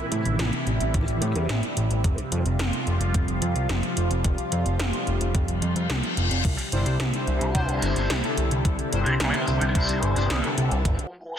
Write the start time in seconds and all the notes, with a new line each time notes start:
Already playing: C3 E3 G3 E4
0.12 A2, closed hi-hat
0.25 A1, closed hi-hat
0.39 A1, snare, closed hi-hat
0.53 closed hi-hat
0.67 A1, closed hi-hat
0.80 A1, closed hi-hat
0.94 A1, kick, closed hi-hat
1.08 A1, closed hi-hat
1.22 A2, closed hi-hat
1.35 E2, closed hi-hat
1.49 A1, snare, closed hi-hat
1.63 closed hi-hat
1.77 A1, closed hi-hat
1.91 A1, closed hi-hat
2.04 F1 F3 G3 F4, kick, closed hi-hat
2.18 closed hi-hat
2.32 F2, closed hi-hat
2.46 F1, closed hi-hat
2.59 F1, snare, closed hi-hat
2.73 closed hi-hat
2.87 F1, closed hi-hat
3.01 F1, closed hi-hat
3.14 F1, kick, closed hi-hat
3.28 F1, closed hi-hat
3.42 F2, closed hi-hat
3.56 C2, closed hi-hat
3.69 F1, snare, closed hi-hat
3.83 closed hi-hat
3.97 F1, closed hi-hat
4.11 F1, closed hi-hat
4.24 F1, kick, closed hi-hat
4.38 closed hi-hat
4.52 F2, closed hi-hat
4.66 F1, closed hi-hat
4.80 F1, snare, closed hi-hat
4.93 closed hi-hat
5.07 F1, closed hi-hat
5.21 F1, closed hi-hat
5.35 F1, kick, closed hi-hat, reverse cymbal
5.48 F1, closed hi-hat
5.62 F2, closed hi-hat
5.76 F2, closed hi-hat
5.90 C2, snare, closed hi-hat
6.03 closed hi-hat
6.17 F1, closed hi-hat
6.31 F1, closed hi-hat
6.45 C2 D3 G3 C4 E4, kick, closed hi-hat, crash
6.59 closed hi-hat
6.72 G1 C3 G3 D4 E4 C5, closed hi-hat
6.86 C2, closed hi-hat
7.00 C2, snare, closed hi-hat
7.14 C3 G3 D4 E4 C5, closed hi-hat
7.27 C2, closed hi-hat
7.41 C2, closed hi-hat
7.55 C2 C3 G3 D4 E4 C5, kick, closed hi-hat
7.69 C2, closed hi-hat
7.82 G1, closed hi-hat
7.96 G1 C3 G3 D4 E4 C5, closed hi-hat
8.10 C2, snare, closed hi-hat
8.24 C3 G3 D4 E4 A4, closed hi-hat
8.37 C2, closed hi-hat
8.51 C2, closed hi-hat
8.65 C2, kick, closed hi-hat
8.79 closed hi-hat
8.93 G1 C3 G3 D4 E4 C5, closed hi-hat
9.06 C2, closed hi-hat
9.20 C2, snare, closed hi-hat
9.34 C3 G3 D4 E4 C5, closed hi-hat
9.48 C2, closed hi-hat
9.61 C2, closed hi-hat
9.75 C2 C3 G3 D4 E4 C5, kick, closed hi-hat
9.89 C2, closed hi-hat
10.03 G1, closed hi-hat
10.16 G1 C3 G3 D4 E4 C5, closed hi-hat
10.30 C2, snare, closed hi-hat
10.44 C3 G3 D4 E4 A4, closed hi-hat
10.58 C2, closed hi-hat
10.71 C2, closed hi-hat
10.85 G1 A3 B3 G4, kick, closed hi-hat
10.99 closed hi-hat